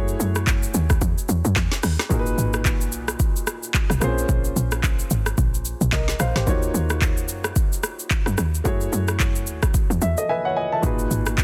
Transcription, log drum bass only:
Already playing: F#2
0.20 F#2
0.74 D#2
1.02 E2
1.29 E2
1.45 F#2
1.56 E2
1.83 D#2
2.11 G#1
2.38 G#1
2.93 B1
3.90 B1
4.02 A#1
4.29 A#1
4.56 A#1
5.11 G#1
5.38 A#1
5.81 A#1
5.92 B1
6.20 A#1
6.36 G#1
6.47 D#2
6.74 D#2
7.29 F#2
8.27 F#2
8.38 D#2
8.65 F#2
8.93 F#2
9.47 D#2
9.90 E2
10.02 E2
10.83 G#1
11.11 G#1

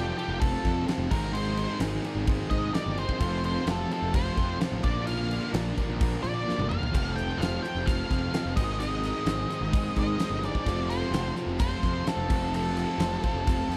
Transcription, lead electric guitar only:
Already playing: G4
0.18 G4
0.40 A4
1.11 A#4
1.33 C5
2.50 D#5
2.74 D5
2.99 C5
3.45 C5
3.71 A4
3.93 A4
4.15 C5
4.84 D5
5.07 F5
6.23 D5
6.69 F5
7.16 G5
7.38 F5
7.63 G5
7.86 F5
8.56 D#5
8.80 D#5
9.99 D#5
10.45 D5
10.90 C5
11.60 C5
12.09 A4
12.55 A4

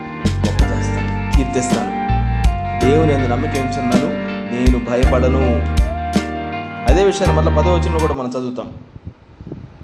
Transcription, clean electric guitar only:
Already playing: D#3 G3 F4
0.03 D4
0.21 G3
0.41 D4
0.59 G3
0.78 A#3
0.97 A4
1.16 A#3
1.33 F4
1.53 A#3
1.71 G3
1.89 A#3
2.09 A4
2.26 A#3
2.45 F4
2.65 A#3
2.82 G3
3.01 A#3
3.19 A4
3.36 A#3
3.54 F4
3.73 A#3
3.91 G3
4.10 A#3
4.28 A4
4.46 A#3
4.65 F4
4.86 A#3
5.03 D#3
5.22 G3
5.41 F4
5.60 G3
5.77 D4
5.97 G3
6.15 D#3
6.35 G3
6.52 F4
6.70 G3
6.88 D4
7.07 G3
7.25 D#3
7.44 G3
7.63 F4
7.81 G3
7.99 D4

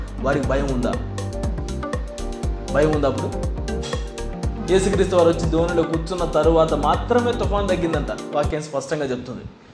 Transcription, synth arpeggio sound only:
0.33 G4
0.43 G3
0.83 G3
1.44 A#3
1.58 D3
1.69 G3
1.83 D4
2.68 G3
2.83 G3
2.94 G3
3.18 A#3
3.33 G3
3.58 D3
3.68 G4
4.18 A#3
4.33 F3
4.43 G3
4.83 G3
5.43 A#3
5.58 D3
5.69 G3
5.83 D4
6.69 G3
6.83 G3
6.93 G3
7.19 A#3
7.33 G3
7.58 D3
7.68 D4
7.83 A#3
8.19 D4
8.33 D4
8.44 G3

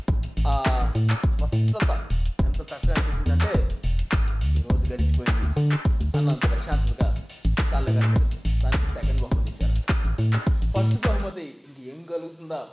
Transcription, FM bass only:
0.08 A1
0.37 A1
0.81 A1
0.95 A2
1.39 A1
1.52 A2
2.10 D#1
2.39 E1
2.83 E1
3.12 E1
3.26 E2
3.54 E1
3.84 E1
4.13 G#1
4.41 D2
4.70 D2
4.99 D2
5.43 D2
5.56 D3
6.00 D2
6.14 D3
6.72 G#1
7.01 A1
7.45 A1
7.74 A1
7.87 A2
8.16 A1
8.45 A1
8.74 C#2
9.03 G#1
9.32 A1
9.61 A1
10.05 A1
10.18 A2
10.62 A1
10.76 A2

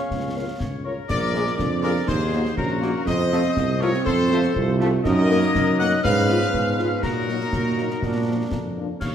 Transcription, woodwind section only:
Already playing: F5
0.36 F5
0.60 C#5
0.85 A#4
1.11 A#4
1.83 A#4
2.08 G#4
2.57 F#4
3.07 C5
3.82 A#4
4.06 A4
5.04 A#4
5.80 D#5
6.04 B4
7.02 F#4
9.01 C#5

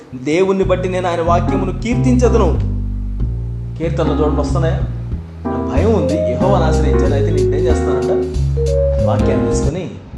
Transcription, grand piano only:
1.47 C4 C#4 F4 G#4
1.91 A#3 C4 E4 G4
2.24 A#3 C4 E4 G4
4.05 C4 C#4 F4 G#4
5.45 A#3 C4 E4 G4
6.40 G#3 C4 D#4 G4
6.93 A#3 C4 F4 F#4
7.69 A#3 C4 F#4 F5
9.19 G#3 C4 D#4 F4

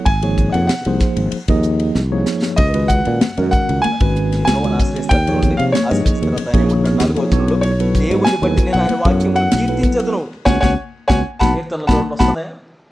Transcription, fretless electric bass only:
0.06 G#1
0.54 F2
0.86 C2
1.01 muted fretless electric bass stroke
1.17 G#1
1.33 muted fretless electric bass stroke
1.48 D#2
1.95 C2
2.59 C#2
3.07 A#2
3.38 F#2
3.53 muted fretless electric bass stroke
3.69 C#2
3.85 muted fretless electric bass stroke
4.01 G#1
4.48 C#2
5.11 D#2
5.59 C3
5.91 G2
6.22 D#2
6.38 muted fretless electric bass stroke
6.54 A#1
7.01 D#2
7.32 B1
8.10 G#2
8.42 D#2
8.58 muted fretless electric bass stroke
8.75 B1
8.90 muted fretless electric bass stroke
9.05 F#2
9.53 B1
10.47 C#2
10.63 C#2
11.10 C#2
11.42 B1
11.89 B1
12.20 B1

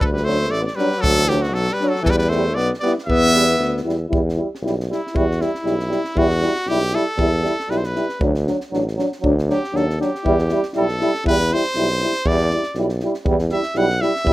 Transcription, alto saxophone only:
0.10 G3
0.23 A3
0.49 A3
0.62 B3
0.71 G3
0.98 F#3
1.24 E3
1.38 D3
1.49 F#3
1.70 G3
1.85 F#3
2.02 E3
2.10 G3
2.16 G3
2.29 A3
2.57 B3
2.83 B3
3.09 B3

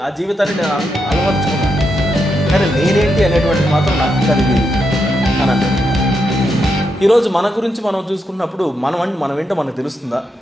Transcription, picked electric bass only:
1.12 G1
1.29 G1
1.46 G1
1.63 G1
1.81 G1
2.15 G1
2.33 G1
2.50 G1
2.68 G1
2.86 G1
3.02 G1
3.19 G1
3.36 G1
3.54 G1
3.71 G1
3.87 C2
4.07 C2
4.23 C2
4.40 C2
4.57 C2
4.92 C2
5.08 C2
5.26 C2
5.44 C2
5.62 C2
5.78 C2
5.95 C2
6.13 C2
6.29 C2
6.47 A1
6.64 G1

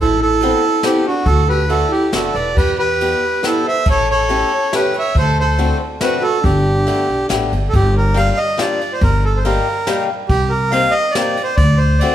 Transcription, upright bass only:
Already playing: A1
1.26 D2
2.12 F#1
2.34 E1
2.57 E2
3.86 A1
5.15 D2
6.44 G1
7.09 B1
7.30 A1
7.52 G1
7.73 G1
9.01 G1
10.30 C2
11.58 D2

